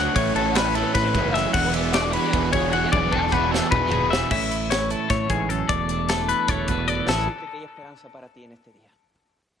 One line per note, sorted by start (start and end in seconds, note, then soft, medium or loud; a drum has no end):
0.00 0.13 D3 medium
0.00 0.13 F#3 medium
0.00 0.14 A3 medium
0.00 0.15 D4 medium
0.00 0.15 F#4 medium
0.00 0.15 G#4 medium
0.00 0.16 F#5 medium
0.14 0.31 A1 loud
0.14 0.54 A2 loud
0.14 0.95 A2 medium
0.14 0.53 E3 medium
0.14 0.37 A3 loud
0.14 0.35 C#4 medium
0.14 0.34 E4 loud
0.14 0.35 C#5 medium
0.14 kick loud
0.14 ride loud
0.35 0.82 A1 medium
0.35 0.54 A3 medium
0.35 0.55 C#4 medium
0.35 1.53 C#4 medium
0.35 0.57 E4 medium
0.35 0.55 A4 medium
0.35 ride medium
0.54 0.77 E3 medium
0.54 0.76 A3 medium
0.54 0.74 C#4 medium
0.54 1.79 E4 medium
0.54 0.74 E4 medium
0.54 0.75 B4 medium
0.54 snare loud
0.54 ride loud
0.75 1.16 A2 medium
0.75 2.15 E3 medium
0.75 0.94 E3 medium
0.75 0.94 A3 medium
0.75 0.95 C#4 medium
0.75 0.97 E4 medium
0.75 0.94 A4 medium
0.75 ride medium
0.94 1.16 A2 loud
0.94 1.16 A2 medium
0.94 1.17 E3 medium
0.94 1.15 A3 medium
0.94 1.14 C#4 medium
0.94 1.14 E4 medium
0.94 1.34 B4 medium
0.94 kick loud
0.94 snare soft
0.94 ride loud
1.14 1.45 F#1 medium
1.14 1.35 G#2 medium
1.14 1.55 A2 medium
1.14 1.33 E3 medium
1.14 1.34 A3 medium
1.14 1.35 C#4 medium
1.14 1.36 E4 medium
1.14 kick medium
1.14 ride medium
1.33 1.55 F#2 medium
1.33 1.54 E3 medium
1.33 1.53 A3 medium
1.33 1.54 C#4 medium
1.33 1.57 E4 medium
1.33 1.53 E5 medium
1.33 snare soft
1.33 ride medium
1.53 2.16 E1 loud
1.53 2.91 E2 medium
1.53 1.93 E3 medium
1.53 1.77 B3 loud
1.53 1.75 D4 loud
1.53 1.74 G#4 loud
1.53 1.74 F#5 medium
1.53 kick loud
1.53 crash loud
1.74 1.95 B3 medium
1.74 1.95 D4 medium
1.74 2.92 D4 medium
1.74 1.97 G#4 medium
1.74 1.94 E5 medium
1.74 ride medium
1.93 2.17 E3 medium
1.93 2.16 B3 medium
1.93 2.13 D4 medium
1.93 2.73 F#4 medium
1.93 2.13 G#4 medium
1.93 2.13 D5 medium
1.93 snare loud
1.93 ride medium
2.13 3.50 E3 medium
2.13 2.34 B3 medium
2.13 2.34 D4 medium
2.13 2.36 G#4 loud
2.13 2.52 B4 medium
2.13 ride medium
2.17 2.33 E3 medium
2.33 2.49 E1 medium
2.33 2.93 B2 medium
2.33 2.55 E3 medium
2.33 2.54 B3 medium
2.33 2.52 D4 medium
2.33 2.52 G#4 medium
2.33 kick loud
2.33 ride loud
2.52 2.84 E1 medium
2.52 2.71 E3 medium
2.52 2.73 B3 medium
2.52 2.73 D4 medium
2.52 2.75 G#4 medium
2.52 3.16 G#4 medium
2.52 2.73 C#5 medium
2.52 kick medium
2.52 ride medium
2.72 2.91 E3 medium
2.72 2.92 B3 medium
2.72 2.94 D4 medium
2.72 2.91 F#4 medium
2.72 2.95 G#4 medium
2.72 2.92 F#5 medium
2.72 ride medium
2.92 3.08 E1 loud
2.92 4.30 E2 medium
2.92 3.31 E3 medium
2.92 3.15 B3 medium
2.92 3.13 D4 loud
2.92 3.11 G#4 loud
2.92 3.12 D5 medium
2.92 kick loud
2.92 high tom medium
3.12 3.59 E1 medium
3.12 4.29 D4 medium
3.12 3.33 D4 medium
3.12 3.34 G#4 medium
3.12 3.32 A4 medium
3.12 kick medium
3.16 3.32 B3 medium
3.32 3.54 E3 medium
3.32 3.54 B3 medium
3.32 3.52 D4 medium
3.32 4.10 F#4 medium
3.32 3.51 G#4 medium
3.32 3.51 B4 medium
3.32 kick medium
3.51 4.69 E3 medium
3.51 3.72 B3 medium
3.51 3.73 D4 medium
3.51 3.74 G#4 medium
3.51 3.71 A4 medium
3.51 snare medium
3.55 3.71 E3 medium
3.71 3.93 E2 medium
3.71 4.31 B2 medium
3.71 3.92 E3 medium
3.71 3.91 B3 medium
3.71 3.90 D4 medium
3.71 3.88 G#4 medium
3.71 4.11 B4 medium
3.71 kick loud
3.71 mid tom medium
3.90 4.22 E1 medium
3.90 4.09 E3 medium
3.90 4.10 B3 medium
3.90 4.11 D4 medium
3.90 4.12 G#4 medium
3.90 4.30 G#4 medium
3.90 floor tom medium
4.10 4.30 E3 medium
4.10 4.30 B3 medium
4.10 4.31 D4 medium
4.10 4.29 F#4 medium
4.10 4.31 G#4 medium
4.10 4.30 E5 medium
4.10 snare loud
4.30 4.93 A1 medium
4.30 5.08 A2 medium
4.30 4.70 C#4 medium
4.30 4.71 E5 medium
4.30 kick loud
4.30 crash loud
4.51 4.90 E4 medium
4.51 closed hi-hat medium
4.70 6.08 E3 medium
4.70 5.68 C#4 medium
4.70 4.91 C#5 medium
4.70 snare loud
4.70 closed hi-hat medium
4.90 5.90 E4 medium
4.90 5.11 A4 medium
4.90 closed hi-hat medium
5.10 5.30 A2 medium
5.10 5.26 A2 medium
5.10 5.30 C#5 medium
5.10 kick loud
5.10 snare soft
5.10 closed hi-hat medium
5.30 5.61 A1 loud
5.30 5.50 G#2 medium
5.30 5.49 G#4 medium
5.30 kick medium
5.30 closed hi-hat medium
5.49 5.68 F#2 medium
5.49 5.70 A4 medium
5.49 closed hi-hat medium
5.68 6.31 E1 medium
5.68 7.08 E2 medium
5.68 6.09 A3 medium
5.68 6.09 D5 medium
5.68 kick loud
5.68 closed hi-hat medium
5.89 6.29 D4 medium
5.89 closed hi-hat medium
6.09 7.08 E3 medium
6.09 6.49 A3 medium
6.09 6.29 A4 medium
6.09 snare loud
6.09 closed hi-hat medium
6.29 6.70 D4 medium
6.29 6.49 B4 medium
6.29 closed hi-hat medium
6.48 6.64 E1 loud
6.48 7.09 A3 medium
6.48 6.68 C#5 medium
6.48 kick loud
6.48 closed hi-hat medium
6.68 7.00 E1 medium
6.68 7.09 B2 medium
6.68 7.07 D4 medium
6.68 6.88 B4 medium
6.68 kick medium
6.68 closed hi-hat medium
6.88 7.07 A4 medium
6.88 7.08 D5 medium
6.88 closed hi-hat medium
7.07 7.26 A1 medium
7.07 7.26 A2 medium
7.07 7.27 E3 medium
7.07 7.27 C#4 medium
7.07 7.28 E4 medium
7.07 7.27 A4 medium
7.07 snare loud
7.11 7.28 G#4 medium